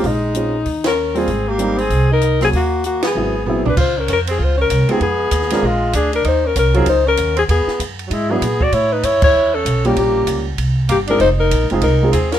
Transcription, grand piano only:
X:1
M:4/4
L:1/8
Q:"Swing" 1/4=194
K:Ab
V:1 name="Grand piano"
z2 [A,CDF] z4 [G,B,CF] | z2 [G,B,CE] z4 [_G,B,D_G] | z4 [_G,=B,C=E] z [G,B,CE] z | [K:Db] z6 z [A,_CEF=G] |
z3 [A,C=DFB] z4 | z3 [G,DEFB] z4 | z4 z [G,=B,=D=E^G] z2 | z6 z [=G,B,^CF=G] |
[=G,B,DF=G]3 z4 [A,CEFA] | z3 [A,CEFA] z [A,CEFA] z2 |]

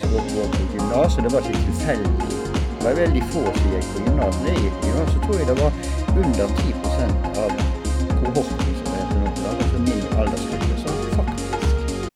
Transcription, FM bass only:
X:1
M:4/4
L:1/16
Q:"Swing 16ths" 1/4=119
K:Bbm
V:1 name="FM bass" clef=bass
B,,,2 z B,,, z2 B,,,2 z B,,,2 z F,,2 B,,, z | G,,,2 z G,,, z2 G,,,2 z G,,,2 z D,,2 G,,, z | E,,2 z E,, z2 E,,2 z E,,2 z B,,,2 D,, z | D,,2 z D,, z2 D,,2 z A,,,2 z A,,, z D,, z |
B,,,2 z B,,, z2 B,,,2 z B,,,2 z F,,2 B,,, z | G,,,2 z G,,, z2 G,,,2 z G,,,2 z D,,2 G,,, z |]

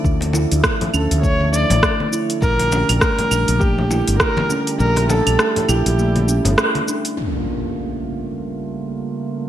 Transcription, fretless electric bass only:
X:1
M:4/4
L:1/16
Q:"Swing 16ths" 1/4=101
K:none
V:1 name="Fretless electric bass" clef=bass
D,,3 D,, z2 D,, D,,4 A,,, z4 | _B,,,3 B,,, z2 B,,, B,,,4 G,,, z4 | _B,,,3 B,,, z2 B,,, B,,,4 G,,, z4 | z16 |]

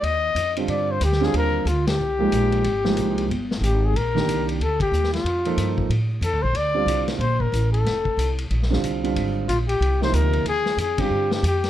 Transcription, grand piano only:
X:1
M:4/4
L:1/8
Q:"Swing" 1/4=184
K:Ablyd
V:1 name="Grand piano"
z3 [D,G,CF]3 z [D,G,CF]- | [D,G,CF]2 z3 [F,A,B,E]3 | z [F,A,B,E]3 z4 | z [E,B,DG]3 z4 |
z [F,B,E=A]3 z4 | z [D,G,CF]3 z4 | z4 z [D,G,CF]2 [D,G,CF]- | [D,G,CF]2 z3 [C,F,B,E]3 |
z3 [D,G,CF]3 z2 |]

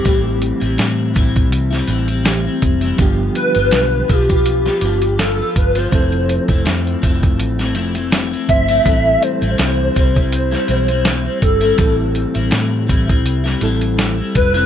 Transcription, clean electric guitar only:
X:1
M:4/4
L:1/16
Q:"Swing 16ths" 1/4=82
K:Am
V:1 name="Clean electric guitar"
[A,,E,G,CE]3 [G,CE] [A,,E,G,CE]2 [E,G,CE]3 [G,CE] [E,G,CE] [G,CE] [A,,E,G,CE] [G,CE]2 [G,CE] | [G,,D,F,B,F]3 [F,B,F] [G,,D,F,B,F]2 [D,F,B,F] [F,B,F]2 [F,B,F] [D,F,B,F]2 [G,,D,F,B,F] [F,B,F]2 [F,B,F] | [F,A,CE]3 [A,CE] [F,A,CE]2 [F,A,CE]3 [A,CE] [F,A,CE] [A,CE] [F,A,CE] [A,CE]2 [A,CE] | [A,,E,G,CE]3 [G,CE] [A,,E,G,CE]2 [E,G,CE] [G,CE]2 [G,CE] [E,G,CE] [G,CE] [A,,E,G,CE] [G,CE]2 [G,CE] |
[A,,E,G,CE]3 [G,CE] [A,,E,G,CE]2 [E,G,CE] [G,CE]2 [G,CE] [E,G,CE]2 [A,,E,G,CE] [G,CE]2 [G,CE] |]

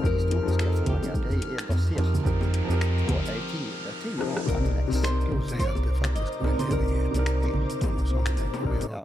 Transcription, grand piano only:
X:1
M:4/4
L:1/16
Q:"Swing 16ths" 1/4=108
K:Cm
V:1 name="Grand piano"
[F,CEGB]3 [F,CEGB]8- [F,CEGB]3 [F,CEGB]2 | [F,CEGB]3 [F,CEGB]8- [F,CEGB]3 [F,CEGB]2 | [C,CDEB]3 [C,CDEB]8- [C,CDEB]3 [C,CDEB]2 | [C,CDEB]3 [C,CDEB]8- [C,CDEB]3 [C,CDEB]2 |]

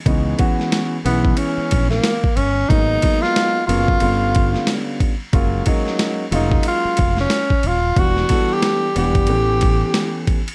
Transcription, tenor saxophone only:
X:1
M:4/4
L:1/16
Q:"Swing 16ths" 1/4=91
K:F#mix
V:1 name="Tenor saxophone"
z6 B,2 C3 A,3 C2 | D3 ^E3 E8 z2 | z6 D2 ^E3 C3 E2 | F3 =G3 G8 z2 |]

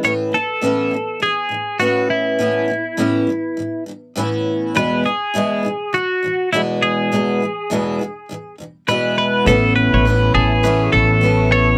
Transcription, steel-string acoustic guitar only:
X:1
M:4/4
L:1/8
Q:"Swing 16ths" 1/4=102
K:A
V:1 name="Steel-string acoustic guitar" clef=bass
[A,,E,B,CE] [A,,E,] [A,,E,B,CE] [A,,E,] [A,,E,] [A,,E,] [A,,E,B,CE]2 | [A,,E,B,CE] [A,,E,] [A,,E,B,CE] A,, [A,,E,] [A,,E,] [A,,E,B,CE]2 | [E,,B,,E,G,B,E] [E,,B,,E,] [E,,B,,E,G,B,E] [E,,B,,E,] [E,,B,,E,] [E,,B,,E,] [E,,B,,E,G,B,E]2 | [E,,B,,E,G,B,E] [E,,B,,E,] [E,,B,,E,G,B,E] [E,,B,,E,] [E,,B,,E,] [E,,B,,E,] [E,,B,,E,G,B,E]2 |
[A,,E,B,CE]2 [E,B,CE]2 [A,,E,B,CE]2 [E,B,CE]2 |]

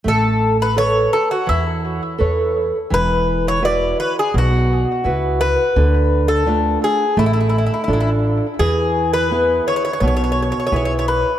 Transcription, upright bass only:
X:1
M:4/4
L:1/8
Q:1/4=84
K:A
V:1 name="Upright bass" clef=bass
A,,,4 E,,2 E,,2 | E,,,4 B,,,2 C,,2 | D,,4 A,,,2 A,,,2 | E,,4 B,,,2 B,,,2 |]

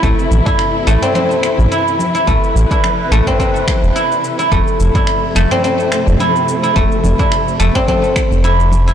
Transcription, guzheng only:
X:1
M:4/4
L:1/16
Q:"Swing 16ths" 1/4=107
K:Am
V:1 name="Guzheng"
A, z2 E z2 A, C C z3 E z2 E | A, z2 E z2 A, C C z3 E z2 E | A, z2 E z2 A, C C z3 E z2 E | A, z2 E z2 A, C C z3 E z2 E |]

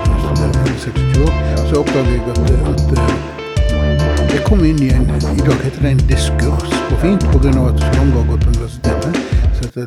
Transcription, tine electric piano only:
X:1
M:4/4
L:1/16
Q:"Swing 16ths" 1/4=99
K:Dm
V:1 name="Tine electric piano"
[EFAc]3 [EFAc] z4 [EFAc]4 [EFAc] z [EFAc]2- | [EFAc]3 [EFAc] z6 [EFAc] z4 z | z3 [EFAc] z4 [EFAc]4 [EFAc] z [EFAc]2- | [EFAc]3 [EFAc] z6 [EFAc] z4 z |]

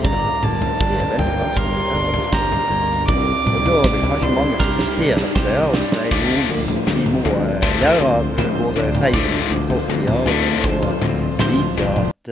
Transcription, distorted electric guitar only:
X:1
M:4/4
L:1/8
Q:1/4=79
K:Dm
V:1 name="Distorted electric guitar" clef=bass
z8 | z8 | [D,F,A,] [D,F,] [D,F,] [D,F,] [D,F,A,] [D,F,] [D,F,] [D,F,] | [D,F,A,] [D,F,] [D,F,] [D,F,A,] [D,F,] [D,F,] [D,F,] [D,F,] |]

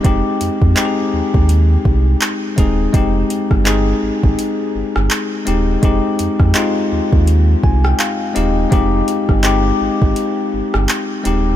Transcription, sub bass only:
X:1
M:4/4
L:1/16
Q:"Swing 16ths" 1/4=83
K:Fm
V:1 name="Sub bass" clef=bass
F,,, z F,, F,, z2 E,, E,,3 C,,2 z2 E,,,2 | F,,,2 z G,,,3 A,,, A,,, z2 G,,, G,,, z2 E,,,2 | F,,, z F,, F,, z2 E,, E,,3 C,,2 z2 E,,,2 | F,,,2 z G,,,3 A,,, A,,, z2 G,,, G,,, z2 E,,,2 |]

